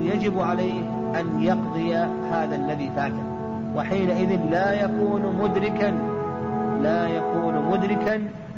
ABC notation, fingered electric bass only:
X:1
M:4/4
L:1/16
Q:1/4=89
K:F#m
V:1 name="Fingered electric bass" clef=bass
B,,,2 B,,,4- B,,, B,,,3 z6 | F,,,2 F,,,4- F,,, F,,,3 F,,,6 | F,,,2 F,,,4- F,,, F,,,3 z6 |]